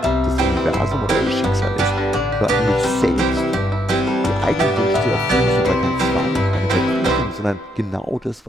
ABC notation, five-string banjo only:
X:1
M:4/4
L:1/8
Q:1/4=171
K:C
V:1 name="Five-string banjo"
G,2 G, C E G, C G | B, G G, D, D G D G, | G, C G E G E G G, | G, B, D G, B, G, B, D |
E, C G, C E E, C E | [G,CEG] z6 z |]